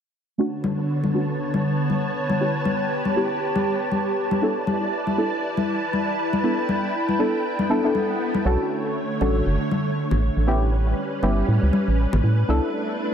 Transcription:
0.38 D3 A3 B3 C#4 D4 F#4 B4 C#5 A5
0.64 D3, high conga
1.04 high conga
1.14 A3 C#4 D4 F#4
1.20 A5
1.31 C#5
1.54 high conga
1.90 high conga
2.30 high conga
2.40 B3 C#4 E4 G4
2.56 G4
2.65 high conga
3.05 high conga
3.16 B3 C#4 E4 G4
3.56 high conga
3.92 high conga
4.31 high conga
4.41 B3 D4 E4 A4 B4 D5 A5
4.67 high conga
4.85 E4
5.07 high conga
5.17 B3 D4 E4 A4
5.29 D5
5.35 B5
5.57 high conga
5.93 high conga
6.33 high conga
6.43 B3 D4 E4 A4 G5
6.69 high conga
7.09 high conga
7.19 B3 D4 E4 A4
7.36 G5
7.45 swell
7.59 high conga
7.69 B3 D4 E4 A4
7.84 B3 D4 E4 A4
7.95 high conga
8.35 high conga
8.45 B1 D3 A3 C#4 D4 F#4 A4 C#5
9.21 A1 C#4 D4 F#4 A4, high conga
9.46 F#1
9.71 high conga
10.11 A1, low conga
10.37 A1
10.47 G3 B3 C#4 E4 G4 B4
11.22 G1 B3 C#4 E4 G4, high conga
11.48 A2
11.63 C#2
11.73 high conga
11.88 A1
12.13 A1, low conga
12.24 A2
12.48 C2 A3 B3 D4 E4 A4

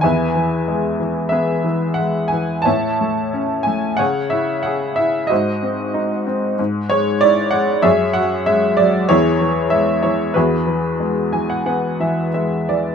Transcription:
0.01 E2 B4 E5 G#5
0.35 E3
0.68 G#3
1.00 E3
1.29 B3 G#4 B4 E5
1.64 E3
1.94 F#5
1.99 G#3
2.28 G#5
2.32 E3
2.62 C#5 E5 A5
2.66 A2
3.01 A3
3.33 C#4
3.63 A3 G#5
3.97 C#3 C#5 F#5
4.30 E4 E5
4.63 G#4 F#5
4.96 E4 E5
5.27 F#4 C5 D#5
5.32 G#2
5.63 C4
5.94 D#4
6.27 C4
6.59 G#2
6.90 G#3 C#5
7.21 E4 D5
7.51 G#3 F#5
7.82 F#2 G#4 C#5 E5
8.13 F#3 F#5
8.46 G#3 E5
8.77 F#3 D5
9.09 E2 E4 G#4 C#5
9.41 E3
9.70 G#3 E5
10.03 E3 C#5
10.34 E2 F#4 G#4 B4
10.67 E3
11.00 G#3
11.33 E3 G#5
11.50 F#5
11.66 B3 F#5
12.00 E3 E5
12.34 G#3 E5
12.69 E3 D5

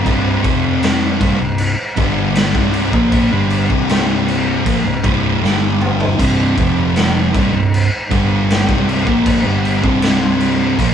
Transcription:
0.05 C1 C2 G2 C3, kick, crash
0.43 F1 F2 C3 F3, kick, crash
0.83 snare, crash
1.19 C1 C2 G2, kick, crash
1.39 C1 C2 G2
1.58 crash
1.97 G1 G2 D3 G3, kick, crash
2.35 snare, crash
2.54 C1 C2 G2 C3, kick
2.74 crash
2.93 A#1 A#2 F3 A#3, kick
3.12 kick, crash
3.31 G1 G2 D3 G3
3.50 crash
3.69 C1 C2 G2 C3, kick
3.89 snare, crash
4.28 crash
4.65 A#1 A#2 F3, kick, crash
4.84 C1 C2 G2
5.03 C1 C2 G2 C3, kick, crash
5.42 G1 G2 D3 G3, snare
5.81 mid tom
6.00 floor tom
6.18 C1 C2 G2 C3, kick, splash, crash
6.57 F1 F2 C3 F3, kick, crash
6.96 snare, crash
7.33 C1 C2 G2, kick, crash
7.53 C1 C2 G2
7.74 crash
8.10 G1 G2 D3 G3, kick, crash
8.50 snare, crash
8.68 C1 C2 G2 C3, kick
8.89 crash
9.07 A#1 A#2 F3 A#3, kick
9.26 kick, crash
9.45 G1 G2 D3 G3
9.65 crash
9.82 C1 C2 G2 C3, kick
10.02 snare, crash
10.40 crash
10.78 A#1 A#2 F3, kick, crash

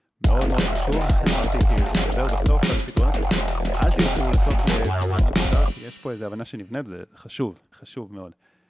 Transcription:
0.24 F#1, kick, closed hi-hat
0.41 snare, closed hi-hat, cabasa
0.50 closed hi-hat
0.58 E1, snare, closed hi-hat
0.67 snare
0.75 snare, closed hi-hat, cabasa
0.92 snare, closed hi-hat
1.01 snare
1.09 kick, closed hi-hat, cabasa
1.26 snare, closed hi-hat
1.35 snare, closed hi-hat, cabasa
1.44 F#1, closed hi-hat, cabasa
1.52 closed hi-hat
1.61 kick, closed hi-hat
1.69 snare
1.78 kick, snare, closed hi-hat, cabasa
1.86 snare, closed hi-hat
1.95 F#1, snare, closed hi-hat
2.03 snare
2.12 F#1, closed hi-hat, cabasa
2.29 closed hi-hat
2.37 closed hi-hat
2.46 kick, closed hi-hat, cabasa
2.63 snare, closed hi-hat
2.71 kick, closed hi-hat, cabasa
2.80 closed hi-hat, cabasa
2.88 closed hi-hat
2.97 F#1, kick, closed hi-hat
3.14 snare, closed hi-hat, cabasa
3.23 closed hi-hat
3.31 E1, snare, closed hi-hat
3.40 snare
3.48 snare, closed hi-hat, cabasa
3.65 snare, closed hi-hat
3.74 snare
3.82 kick, closed hi-hat, cabasa
3.99 snare, closed hi-hat
4.08 snare, closed hi-hat, cabasa
4.16 F#1, closed hi-hat, cabasa
4.25 closed hi-hat
4.33 kick, closed hi-hat
4.42 snare
4.50 kick, snare, closed hi-hat, cabasa
4.59 snare, closed hi-hat
4.67 F#1, snare, closed hi-hat
4.76 snare
4.84 F#2, closed hi-hat, cabasa
5.01 closed hi-hat
5.10 closed hi-hat, cabasa
5.19 E1, kick, closed hi-hat, cabasa
5.36 F#1, snare, closed hi-hat
5.44 kick, closed hi-hat, cabasa
5.53 F#1, kick, crash

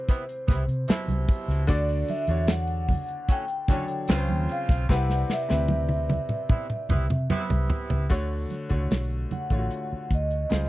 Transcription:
Already playing: C3 C4 E4 B4 C5
0.08 C3 B3 E4, kick, closed hi-hat
0.29 closed hi-hat
0.48 C2 C3 B3 E4, kick, snare, closed hi-hat, low conga
0.68 C3, closed hi-hat
0.88 B2 C3 E4, muted fingered electric bass stroke, snare, closed hi-hat, high conga
1.08 C2, closed hi-hat, high conga
1.29 kick, open hi-hat
1.48 C#2, snare, closed hi-hat
1.67 D2 D3 D4 F#4 D5, kick, closed hi-hat
1.89 closed hi-hat
2.09 E5, closed hi-hat, muted conga
2.27 E2 D3 D4 F#4 C#5, closed hi-hat
2.47 F#5, snare, closed hi-hat, high conga
2.67 closed hi-hat
2.88 kick, open hi-hat, muted conga, low conga
3.09 closed hi-hat
3.28 A2 F#3 C#4 G5, kick, closed hi-hat
3.48 closed hi-hat
3.68 A2 D3 F#3 C#4 D4 C#5, kick, snare, closed hi-hat, low conga
3.88 closed hi-hat
4.08 C#2 C#3 C4 C#4 F4 B4, snare, closed hi-hat, high conga
4.17 C5
4.28 D#2, closed hi-hat, high conga
4.49 F5, closed hi-hat
4.68 B1, kick, snare, closed hi-hat
4.88 C2 C3 C4 E4 B4 F#5, kick, snare
5.10 D5, snare
5.30 E5, snare, muted conga
5.49 D2 C3 C4 E4 B4, snare
5.68 high tom, high conga
5.89 high tom
6.09 high tom, muted conga, low conga
6.29 mid tom
6.49 C3 B3 E4, kick, mid tom
6.70 mid tom
6.89 C2 C3 B3 E4, mid tom, low conga
7.10 C3, mid tom
7.30 C3 B3 E4, muted fingered electric bass stroke, mid tom, high conga
7.50 C2, floor tom, high conga
7.70 floor tom
7.90 C#2, floor tom
8.10 D2 D3 A3 F#4 C#5, kick, closed hi-hat, muted conga
8.50 closed hi-hat, muted conga
8.69 C#2 D3 A3 F#4 C#5, kick, closed hi-hat
8.91 B1, snare, closed hi-hat, high conga
9.10 closed hi-hat
9.31 F#5, closed hi-hat, muted conga, low conga
9.50 A1 D3 A3 F4 C#5, kick, closed hi-hat
9.59 F#4
9.71 closed hi-hat
9.92 muted fingered electric bass stroke
10.11 D2 D#5, kick, closed hi-hat
10.31 closed hi-hat
10.50 C#2 C#3 G#3 F4 C5, snare, closed hi-hat, high conga

